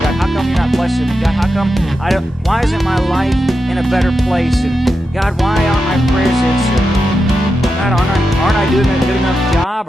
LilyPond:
<<
  \new Staff \with { instrumentName = "Lead electric guitar" } { \time 4/4 \key e \minor \tempo 4 = 174 e'4 c'8 b4. a8 g8~ | g4. r2 e'8~ | e'4 c'4 b4 b8 b8~ | b2 r4. e'8~ |
e'4 c'4 b4 a8 g8~ | g4. r2 e'8~ | e'4 c'4 b8 c'8 d'8 e'8 | }
  \new Staff \with { instrumentName = "Distorted electric guitar" } { \clef bass \time 4/4 \key e \minor r1 | r1 | r1 | r1 |
<e, b, e>8 <d a d'>8 <e, b,>8 <e, b, e>8 <b, fis b>4. <e, b, e>8 | <fis, cis fis>8 <e, b,>8 <d a d'>8 <e, b,>8 <e b e'>8 <e, b,>8 <e, b, e>8 <g, d g>8 | <e, b, e>8 <d a d'>8 <e, b,>8 <e, b, e>8 <b, fis b>4. <e, b, e>8 | }
  \new Staff \with { instrumentName = "Distorted electric guitar" } { \clef bass \time 4/4 \key e \minor r1 | r1 | r1 | r1 |
<e, b, e>8 <d a d'>8 <e, b,>8 <e, b, e>8 <b, fis b>4. <e, b, e>8 | <fis, cis fis>8 <e, b,>8 <d a d'>8 <e, b,>8 <e b e'>8 <e, b,>8 <e, b, e>8 <g, d g>8 | <e, b, e>8 <d a d'>8 <e, b,>8 <e, b, e>8 <b, fis b>4. <e, b, e>8 | }
  \new Staff \with { instrumentName = "Picked electric bass" } { \clef bass \time 4/4 \key e \minor e,,8 d,8 e,,8 e,,8 b,,4. e,,8 | fis,,8 e,,8 d,8 e,,8 e,8 e,,8 e,,8 g,,8 | e,,8 d,8 e,,8 e,,8 b,,4. e,,8 | fis,,8 e,,8 d,8 e,,8 e,8 e,,8 e,,8 g,,8 |
e,,8 d,8 e,,8 e,,8 b,,4. e,,8 | fis,,8 e,,8 d,8 e,,8 e,8 e,,8 e,,8 g,,8 | e,,8 d,8 e,,8 e,,8 b,,4. e,,8 | }
  \new DrumStaff \with { instrumentName = "Drums" } \drummode { \time 4/4 <hho bd>8 bd8 hho8 bd8 <hho sn>4 hho8 bd8 | <hho bd>4 <hho bd>4 <hho bd sn>4 <hho bd>8 bd8 | <hho bd>8 bd8 hho8 bd8 <hho sn>4 hho8 bd8 | <hho bd>4 <hho bd>4 <hho bd sn>4 <hho bd>8 bd8 |
<hho bd>8 bd8 hho8 bd8 <hho sn>4 hho8 bd8 | <hho bd>4 <hho bd>4 <hho bd sn>4 <hho bd>8 bd8 | <hho bd>8 bd8 hho8 bd8 <hho sn>4 hho8 bd8 | }
>>